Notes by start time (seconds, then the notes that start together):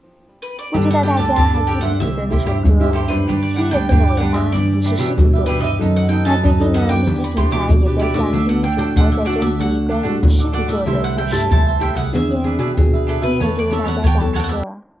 0.42 B4
0.59 D5
0.74 G2 G3 B3 D4 G4 A4 B4 D5, pandeiro, maracas, surdo
0.91 F#5, pandeiro, maracas
1.03 B3 D4 G4 A4 B4 D5 G5, pandeiro, maracas
1.17 D2 G4 A4 B4 D5 A5, pandeiro, maracas
1.36 G2 D3 G4 A4 B4 D5 A5, pandeiro, maracas, surdo
1.53 B3 D4 A4 B4 D5, pandeiro, maracas
1.67 G4 A4 B4 D5 G5, pandeiro
1.81 G2 G4 C5 E5 F#5, pandeiro, maracas
1.99 C2 C3 C4 E4 G4 E5, pandeiro, maracas, surdo
2.19 pandeiro, maracas
2.30 C4 E4 G4 C5 E5, pandeiro, maracas, surdo
2.46 G2 E4 G4 C5 E5, pandeiro, maracas
2.63 G2, pandeiro, maracas, surdo
2.79 C4 E4 G4 C5 E5, pandeiro, maracas
2.93 E4 G4 A4 C5 E5, pandeiro
3.08 F#2 G3 B3 D4 G4 B4 C5 E5, pandeiro, maracas
3.27 G2 D4 G4 B4 D5, pandeiro, maracas, surdo
3.43 D5, pandeiro, maracas
3.56 D4 G4 B4 D5 F#5, pandeiro, maracas
3.70 D2 G3 B3 D4 G4 B4 D5 G5, pandeiro, maracas
3.89 G2 D3 D4 G4 B4 G5, pandeiro, maracas, surdo
3.93 D5
4.07 G4 B4 D5, pandeiro, maracas
4.17 G3 B3 D4 G4 F#5
4.22 B4 D5, pandeiro
4.34 G2 G4 B4 E5, pandeiro, maracas
4.52 G2 E3 B3 D4 D5, pandeiro, maracas, surdo
4.72 pandeiro, maracas
4.84 D4 G4 B4 E5, pandeiro, maracas
4.98 B2 E3 B3 D4 G4 B4 E5, pandeiro, maracas
5.16 G2 B2, pandeiro, maracas, surdo
5.33 G4 B4 E5, pandeiro, maracas
5.46 E3 B3 D4 G4 B4, pandeiro, maracas
5.50 E5
5.61 G2 B4 D#5 E5, pandeiro, maracas
5.65 G4
5.79 F#2 F#3 B3 D#4 A4 B4, pandeiro, maracas, surdo
5.83 D#5
5.96 F#5, pandeiro, maracas
6.09 B3 D#4 A4 B4 G5, pandeiro
6.13 D#5
6.25 F#2 D#4 A4 B4 D#5 A5, pandeiro, maracas
6.42 F#2 F#3 D#4 A4 B4 D#5, pandeiro, maracas, surdo
6.59 B3 D#4 A4 B4 D#5, pandeiro, maracas
6.63 A4
6.74 D#4 A4 B4 D#5 F#5, pandeiro
6.88 F#2 G4 B4 D5 G5, pandeiro, maracas
7.06 E2 E3 B3 D4 G4, pandeiro, maracas, surdo
7.24 B5, pandeiro, maracas
7.36 B3 D4 E4 G4 B4 D5 C6, pandeiro, maracas, surdo
7.51 B2 E4 G4 B4 D5 D6, pandeiro, maracas
7.69 B2, pandeiro, maracas, surdo
7.85 B3 D4 G4 B4 D5, pandeiro, maracas
7.99 E4 G4 B4 D5, pandeiro
8.14 E2 A3 D4 F#4 G4 B4 D5 E5, pandeiro, maracas
8.32 D2 D3 D4 A4 D5 F#5, pandeiro, maracas, surdo
8.49 F#5, pandeiro, maracas
8.63 D4 A4 D5 F#5 G5, pandeiro
8.76 A2 A3 D4 F#4 A4 D5 F#5 G5, pandeiro, maracas
8.95 D2 A2 D4 A4 D5 F#5, pandeiro, maracas, surdo
9.11 A4 D5 E5 F#5, pandeiro, maracas
9.25 A3 D4 F#4 A4 D5 F#5, pandeiro, maracas
9.40 D2 A4 D5 E5 F#5, pandeiro, maracas
9.59 D3 A3 D4 F#4 F#5, pandeiro, maracas, surdo
9.77 pandeiro, maracas
9.89 D4 A4 D5 F#5, pandeiro, maracas
10.03 A2 A3 D4 F#4 A4 D5 F#5, pandeiro, maracas
10.23 A2, pandeiro, maracas, surdo
10.39 A4 D5 F#5, pandeiro, maracas
10.52 A3 D4 F#4 A4 D5 F#5, pandeiro
10.67 A2 A4 D5 E5 F#5, pandeiro, maracas
10.85 C2 C3 A3 E4 G4 A4 C5 E5, pandeiro, maracas, surdo
11.03 F#5, pandeiro, maracas
11.16 E4 A4 C5 E5 G5, pandeiro
11.31 G2 A3 E4 G4 A4 C5 E5 A5, pandeiro, maracas
11.49 C2 G2 E4 A4 C5 E5 A5, pandeiro, maracas, surdo
11.66 A4 C5 E5, pandeiro, maracas
11.80 A3 E4 G4 A4 C5 E5 G5, pandeiro, maracas
11.95 C2 G#4 B4 E5 F#5, pandeiro, maracas
12.12 E2 E3 B3 D4 G#4 E5, pandeiro, maracas, surdo
12.31 pandeiro, maracas
12.43 B3 D4 G#4 B4 E5, pandeiro
12.59 B2 D4 G#4 B4 E5, pandeiro, maracas
12.77 B2 B3 D4 G#4, pandeiro, maracas, surdo
12.93 G#4 B4 E5, pandeiro, maracas
13.07 D4 G#4 A4 B4 E5, pandeiro
13.22 B2 G#4 B4 E5, pandeiro, maracas
13.40 E2 E3 B3 C#4 A4 B4 C#5 A5, pandeiro, maracas, surdo
13.57 D5, pandeiro, maracas
13.70 B3 C#4 A4 B4 C#5 E5 A5, pandeiro, maracas
13.84 E2 A4 B4 C#5 F#5 A5, pandeiro, maracas
14.03 E2 E3 A4 B4 C#5 A5, pandeiro, maracas, surdo
14.07 G5
14.20 B3 C#4 A4 B4 C#5 A5, pandeiro, maracas
14.33 A4 B4 C#5 F#5 A5, pandeiro, maracas
14.40 G5
14.44 F#5
14.49 E2 A4 D5 E5 F#5, pandeiro, maracas